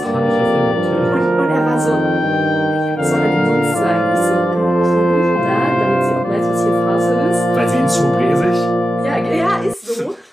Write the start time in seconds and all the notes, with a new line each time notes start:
0.04 G2 A#3 G4 D5
0.41 F2
0.74 G2 F3 A#4
1.12 D2
1.47 D#2 D#3 G5
1.84 F2
2.21 G2 D#3
2.97 F2 D3 A#4 F5
3.36 A#2
3.74 A2 F3 F4 D5
4.16 G2
4.54 F2 A4 C5
5.36 A2 C3 F4
5.81 G2
6.25 A#2 F3 F4 D5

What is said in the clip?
japanischer Film, natürlich. Und, und er war so, ja, was soll er denn sonst sagen? Ich so, äh, ich liebe dich, da, damit sie auch weiß, was hier Phase ist. Weil sie ihn schon bräsig. Ja, ja, ist so.